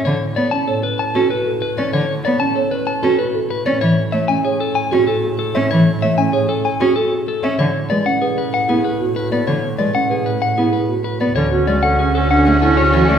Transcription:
X:1
M:6/4
L:1/8
Q:1/4=191
K:Dlyd
V:1 name="Clean electric guitar"
c z d a A B a A B z B d | c z d a A B a A B z B d | c z e g G A g G A z A e | c z e g G A g G A z A e |
c z d f G B f G B z B d | c z d f G B f G B z B d | c z d f G A f G A c A d |]
V:2 name="Marimba"
z2 c C c z2 F B A z c | z2 c C c z2 F B A z c | z2 c C c z2 F z G z c | z2 c C c z2 F A z2 c |
z2 B C B z2 E G F z B | z2 B C B z2 E G F z B | A F z A C A D z E G F z |]
V:3 name="Violin section"
z12 | z12 | z12 | z12 |
z12 | z12 | [CF]12 |]
V:4 name="Oboe"
z12 | z12 | z12 | z12 |
z12 | z12 | C C C C C C C C C C C C |]
V:5 name="Cello"
D, z B, z4 C z3 C | D, z B, z4 C z3 C | E, z A, z4 C z3 C | E, z A, z4 C z3 C |
D, z G, z4 B, z3 B, | D, z G, z4 B, z3 B, | D, z G, z4 A, z2 E, A, |]
V:6 name="Double bass" clef=bass
A,,12- | A,,12 | A,,12- | A,,12 |
A,,12- | A,,12 | D,,12 |]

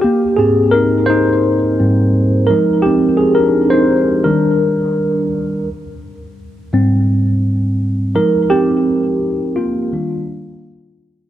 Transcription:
X:1
M:4/4
L:1/16
Q:1/4=85
K:Ablyd
V:1 name="Tine electric piano"
[B,G]2 A2 [EB]2 [Ec]8 B2 | [CG]2 [CA] [DB]2 [Ec]3 B6 z2 | z12 z2 B2 | [CG]6 [B,F]8 z2 |]
V:2 name="Tine electric piano" clef=bass
z2 [A,,CG]6 z2 [A,,G,C]2 z2 [F,A,E]2- | [F,A,E]8 [E,G,D]8 | z6 [A,,G,C]2 z6 [F,A,E]2- | [F,A,E]4 z4 [E,G,D]6 z2 |]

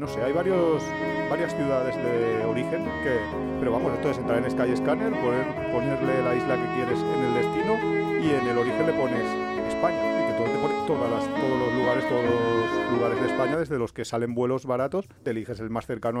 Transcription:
X:1
M:6/8
L:1/16
Q:3/8=45
K:C#m
V:1 name="Cello"
C2 D4 E3 F E2 | D2 ^B,2 C2 B,4 D2 | E2 F4 G3 A G2 | F2 E2 F2 E4 G2 |
[K:Ab] D2 E4 F3 G F2 |]
V:2 name="Grand piano" clef=bass
C,,2 [E,G,C]2 [E,G,C]2 [E,G,C]2 [E,G,C]2 [E,G,C]2 | D,,2 [D,G,F]2 [D,G,F]2 [D,G,F]2 [D,G,F]2 [D,G,F]2 | C,,2 [E,G,E]2 [E,G,E]2 [E,G,E]2 [E,G,E]2 [E,G,E]2 | A,,,2 [A,C]2 [A,C]2 [A,C]2 [A,C]2 [A,C]2 |
[K:Ab] G,,,2 [B,DE]2 [B,DE]2 A,,,2 [A,CE]2 [A,CE]2 |]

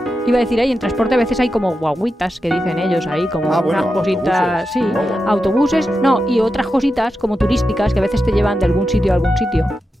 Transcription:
X:1
M:4/4
L:1/16
Q:1/4=98
K:Bmix
V:1 name="Soft synth lead"
z16 | f4 d4 d4 a3 z | c4 B2 B2 B6 z2 | c4 B4 B4 f3 z |]
V:2 name="Grand piano"
[B,DG]3 z2 [B,DG] [B,DG]4- [B,DG] z4 z | [F,B,DF]4 z2 [F,B,DF]4- [F,B,DF] z4 [F,B,DF] | [=G,EF]3 z2 [G,EF] [G,EF]4- [G,EF] z4 z | [B,DF]4 z2 [B,DF]4- [B,DF] z4 [B,DA] |]
V:3 name="Fretless electric bass" clef=bass
z16 | z16 | z16 | B,,, B,,, z B,,, z B,,, B,,, z B,,, z B,,, B,,, A,,, z B,,, z |]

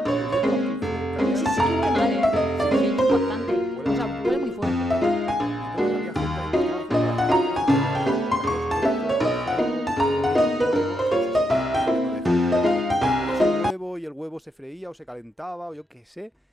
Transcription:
X:1
M:4/4
L:1/8
Q:"Swing" 1/4=157
K:Bbm
V:1 name="Honky-tonk piano"
d d z4 z =a | b a f =e _e =d _d c | B6 z2 | z =e f a3 z2 |
z4 e g b a | =a =g =b c' ^c' a =e ^c | ^d ^f z =a ^a f d =B | B c d e =e =g z2 |
z e f =g a c e a |]
V:2 name="Honky-tonk piano"
B,,,2 [A,B,CD] z F,,,2 [A,B,CD] z | F,,,2 [A,B,CD] z F,,,2 [A,B,CD] z | G,,2 [G,B,F] z D,,2 [G,B,F] z | F,,2 [A,EF] z B,,,2 [A,B,=D^F] z |
E,,2 [G,DEF] z [B,,,B,,]2 [G,DEF] z | [=A,,,^C,]2 [=A,=B,^C=G] z =E,,,2 [A,B,CG] z | =B,,,2 [^A,=B,^D] z ^F,,,2 [A,B,D] z | =G,,2 [=G,B,F] z C,,2 [B,C=E] z |
[F,,F,]2 [A,EF] z C,,2 [A,EF] z |]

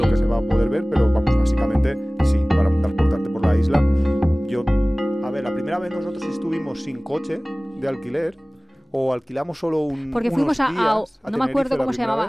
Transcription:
X:1
M:4/4
L:1/16
Q:"Swing 16ths" 1/4=97
K:Fm
V:1 name="Marimba"
[A,EFc]3 [A,EFc]3 [A,EFc]2 [A,DEc]2 [A,DEc] z3 [A,DEc]2 | [G,DEB]3 [G,DEB]3 [G,DEB]2 [A,DFc]2 [A,DFc] z3 [A,DFc]2 | [A,EFc]3 [A,EFc]3 [A,EFc]2 [A,CDEB]2 [A,CDEB] z3 [A,CDEB]2 | [G,DEB]3 [G,DEB]3 [G,DEB]2 [A,DFc]2 [A,DFc] z3 [A,DFc]2 |]
V:2 name="Log drum bass" clef=bass
F,,,3 F,,, z2 C,,2 B,,,3 C,, z2 D,,2 | E,,3 D,, z2 E,,2 D,,3 E,, z2 G,,,2 | z16 | z16 |]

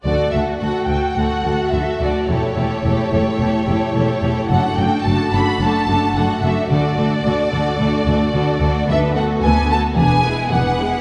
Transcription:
X:1
M:4/4
L:1/8
Q:1/4=109
K:D
V:1 name="Violin section"
d e f g f2 e d | c8 | f g a b a2 f e | d8 |
[K:Bdor] e f g a g2 f2 |]
V:2 name="Violin section"
[FA] [FA] [FA] [FA] [FA] [FA] [FA] [FA] | [GA] [GA] [GA] [GA] [GA] [GA] [GA] [GA] | [FA] [FA] [FA] [FA] [FA] [FA] [FA] [FA] | [FA] [FA] [FA] [FA] [FA] [FA] [FA] [FA] |
[K:Bdor] [AB] [FA] [AB] [FA] [GB] [EG] [GB] [EG] |]
V:3 name="Viola section"
[A,F] [A,F] [A,F] [A,F] [A,F] [A,F] [A,F] [A,F] | [A,E] [A,E] [A,E] [A,E] [A,E] [A,E] [A,E] [A,E] | [A,D] [A,D] [A,D] [A,D] [A,D] [A,D] [A,D] [A,D] | [A,D] [A,D] [A,D] [A,D] [A,D] [A,D] [A,D] [A,D] |
[K:Bdor] [B,D] [A,B,] [B,D] [A,B,] [B,D] [G,B,] [B,D] [G,B,] |]
V:4 name="Cello section" clef=bass
D,, D,, D,, D,, D,, D,, D,, D,, | E,, E,, E,, E,, E,, E,, E,, E,, | F,, F,, F,, F,, F,, F,, F,, F,, | D,, D,, D,, D,, D,, D,, D,, D,, |
[K:Bdor] D,,2 D,,2 E,,2 E,,2 |]
V:5 name="Double bass section" clef=bass
D,, D,, D,, D,, D,, D,, D,, D,, | E,,, E,,, E,,, E,,, E,,, E,,, E,,, E,,, | F,,, F,,, F,,, F,,, F,,, F,,, F,,, F,,, | D,, D,, D,, D,, D,, D,, D,, D,, |
[K:Bdor] D,,2 D,,2 E,,,2 E,,,2 |]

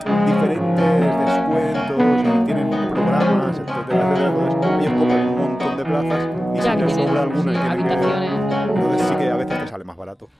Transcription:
X:1
M:2/4
L:1/16
Q:1/4=124
K:B
V:1 name="Steel-string acoustic guitar" clef=bass
z2 [^E,G,C]2 z2 [E,G,C]2 | z2 [F,A,C]2 z2 [F,A,C]2 | z2 [F,B,D]2 z2 [F,B,D]2 | z2 [^E,G,C]2 z2 [E,G,C]2 |
z2 [F,B,C]2 z2 [F,A,C]2 | z2 [F,B,D]2 z2 [F,B,D]2 | [K:E] z2 [E,G,B,]2 z2 [E,G,B,]2 | z2 [E,G,C]2 z2 [E,G,C]2 |
z2 [F,A,C]2 z2 [F,A,C]2 | z2 [D,F,B,]2 z2 [D,F,B,]2 |]
V:2 name="Euphonium" clef=bass
G,3 F, ^E,4 | C6 z2 | B,2 A,2 G,3 F, | G,6 z2 |
F,3 E,3 F,2 | B,,6 z2 | [K:E] E,4 F,3 G, | E,6 z2 |
F,4 G,3 A, | F,6 z2 |]
V:3 name="Euphonium" clef=bass
^E,3 D, C,4 | A,6 z2 | F,2 F,2 D,3 D, | ^E,6 z2 |
C,3 C,3 D,2 | F,,6 z2 | [K:E] B,,4 B,,3 E, | C,6 z2 |
C,4 C,3 F, | D,6 z2 |]
V:4 name="Grand piano" clef=bass
C,,4 G,,,4 | F,,4 =C,,4 | B,,,4 =C,,4 | C,,4 C,,4 |
F,,4 F,,4 | B,,,4 F,,4 | [K:E] E,,4 B,,,4 | C,,4 =F,,4 |
F,,4 C,,4 | B,,,4 D,,4 |]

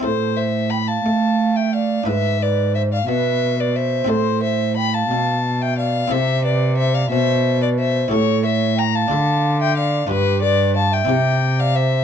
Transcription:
X:1
M:6/8
L:1/16
Q:3/8=60
K:Am
V:1 name="Violin"
c2 e2 b a4 g f2 | e2 d2 e f e3 d e2 | c2 e2 b a4 g f2 | e2 d2 e f e3 d e2 |
^c2 e2 _b a4 g f2 | B2 d2 a g4 f e2 |]
V:2 name="Flute"
A2 c2 g f4 e d2 | B2 B2 c d B3 B c2 | A2 c2 g f4 e d2 | c2 B2 c d c3 B c2 |
A2 ^c2 g f4 e d2 | G2 B2 f e4 d c2 |]
V:3 name="Harpsichord"
[CEA]12 | [DEB]12 | [CEA]12 | [CEA]12 |
[EGA]6 [DFA]6 | [DFG]6 [CEG]6 |]
V:4 name="Harpsichord" clef=bass
A,,6 A,6 | ^G,,6 B,,6 | A,,6 B,,6 | C,6 B,,6 |
A,,6 D,6 | G,,6 C,6 |]
V:5 name="Cello" clef=bass
A,,6 A,6 | ^G,,6 B,,6 | A,,6 B,,6 | C,6 B,,6 |
A,,6 D,6 | G,,6 C,6 |]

